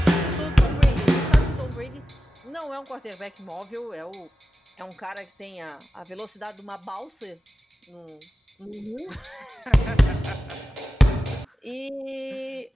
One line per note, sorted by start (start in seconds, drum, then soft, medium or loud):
0.07 snare medium
0.07 closed hi-hat medium
0.32 closed hi-hat medium
0.57 kick medium
0.57 closed hi-hat medium
0.83 kick medium
0.83 closed hi-hat medium
0.96 snare soft
1.07 snare loud
1.07 closed hi-hat medium
1.33 kick medium
1.33 closed hi-hat medium
1.59 tambourine soft
1.71 tambourine soft
2.09 tambourine medium
2.35 tambourine soft
2.60 tambourine soft
2.86 tambourine soft
3.11 tambourine medium
3.36 tambourine soft
3.50 tambourine soft
3.62 tambourine soft
3.75 tambourine soft
4.13 tambourine medium
4.40 tambourine soft
4.53 tambourine soft
4.66 tambourine soft
4.78 tambourine soft
4.91 tambourine soft
5.17 tambourine medium
5.42 tambourine soft
5.55 tambourine soft
5.68 tambourine soft
5.81 tambourine soft
6.05 tambourine soft
6.19 tambourine medium
6.45 tambourine soft
6.57 tambourine soft
6.70 tambourine soft
6.83 tambourine soft
6.95 tambourine soft
7.21 tambourine medium
7.46 tambourine soft
7.58 tambourine soft
7.70 tambourine soft
7.82 tambourine soft
8.08 tambourine soft
8.21 tambourine medium
8.48 tambourine soft
8.73 tambourine soft
8.85 tambourine soft
8.98 tambourine soft
9.24 tambourine medium
9.49 tambourine soft
9.62 tambourine soft
9.74 kick medium
9.74 closed hi-hat medium
9.74 tambourine soft
9.87 tambourine soft
9.99 kick medium
9.99 closed hi-hat medium
10.12 tambourine soft
10.24 closed hi-hat medium
10.24 tambourine medium
10.50 closed hi-hat medium
10.50 tambourine soft
10.76 closed hi-hat medium
10.76 tambourine soft
11.01 kick medium
11.01 closed hi-hat medium
11.01 tambourine soft
11.26 closed hi-hat medium
11.26 tambourine medium